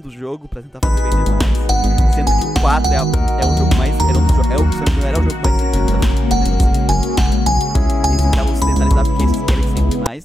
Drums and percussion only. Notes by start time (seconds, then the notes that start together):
0.83 kick, closed hi-hat
0.97 closed hi-hat
1.12 closed hi-hat
1.26 closed hi-hat
1.40 kick, snare, closed hi-hat
1.55 closed hi-hat
1.69 closed hi-hat
1.84 closed hi-hat
1.98 kick, closed hi-hat
2.13 closed hi-hat
2.27 closed hi-hat
2.41 closed hi-hat
2.56 kick, snare, closed hi-hat
2.70 closed hi-hat
2.84 closed hi-hat
2.99 closed hi-hat
3.14 kick, closed hi-hat
3.28 closed hi-hat
3.43 closed hi-hat
3.57 closed hi-hat
3.71 kick, snare, closed hi-hat
3.86 closed hi-hat
4.00 closed hi-hat
4.15 closed hi-hat
4.29 kick, closed hi-hat
4.44 closed hi-hat
4.58 closed hi-hat
4.72 closed hi-hat
4.86 kick, snare, closed hi-hat
5.01 closed hi-hat
5.15 closed hi-hat
5.30 closed hi-hat
5.44 kick, closed hi-hat
5.59 closed hi-hat
5.73 closed hi-hat
5.88 closed hi-hat
6.02 kick, snare, closed hi-hat
6.17 closed hi-hat
6.31 closed hi-hat
6.45 closed hi-hat
6.60 kick, closed hi-hat
6.74 closed hi-hat
6.89 closed hi-hat
7.03 closed hi-hat
7.17 kick, snare, closed hi-hat
7.32 closed hi-hat
7.46 closed hi-hat
7.61 closed hi-hat
7.75 kick, closed hi-hat
7.90 closed hi-hat
8.04 closed hi-hat
8.19 closed hi-hat
8.33 kick, snare, closed hi-hat
8.47 closed hi-hat
8.62 closed hi-hat
8.76 closed hi-hat
8.91 kick, closed hi-hat
9.05 closed hi-hat
9.20 closed hi-hat
9.34 closed hi-hat
9.48 kick, snare, closed hi-hat
9.63 closed hi-hat
9.77 closed hi-hat
9.91 closed hi-hat